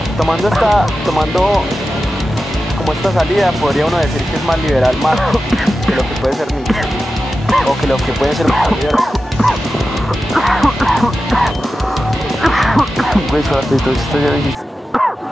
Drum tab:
CC |----------------|----------------|----------------|x---------------|
RD |x-x-x-x-x-x-x-x-|x-x-x-x-x-x-x-x-|x-x-x-x---------|--x-x-x-x-x-x-x-|
SD |----o-------o---|----o-------o---|----o---o-o-o-o-|----o-------o---|
T1 |----------------|----------------|----------------|----------------|
T2 |----------------|----------------|----------------|----------------|
FT |----------------|----------------|----------------|----------------|
BD |o-o---o-o-o---o-|o-o-----o-o---o-|o-o---o---------|o-oo--o-o-oo--o-|

CC |----------------|----------------|----------------|x---------------|
RD |x-x-x-x-x-x-x-x-|x-x-x-x-x-x-x-x-|x-x-x-x-x-x-x-x-|--x-x-x-x-x-x-x-|
SD |----o-------o---|----o-------o---|----o-------o---|----o-------o---|
T1 |----------------|----------------|----------------|----------------|
T2 |----------------|----------------|----------------|----------------|
FT |----------------|----------------|----------------|----------------|
BD |o-oo--o-o-oo--o-|o-oo--o-o-oo--o-|o-oo--o-o-oo--o-|o-oo--o-o-oo--o-|

CC |----------------|----------------|----------------|
RD |x-x-x-x-x-x-x-x-|x-x-x-x-x-x-x-x-|x-x-x-x---------|
SD |----o-------o---|----o-------o---|----o---o-------|
T1 |----------------|----------------|----------o-----|
T2 |----------------|----------------|------------o---|
FT |----------------|----------------|--------------o-|
BD |o-oo--o-o-oo--o-|o-oo--o-o-oo--o-|o-oo--o-o-------|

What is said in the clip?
tomando esta, tomando como esta salida, podría uno decir que es más liberal Marx que lo que puede ser Nietzsche, o que lo que puede ser más liberal. Pues, espérate, entonces esto ya lo hiciste.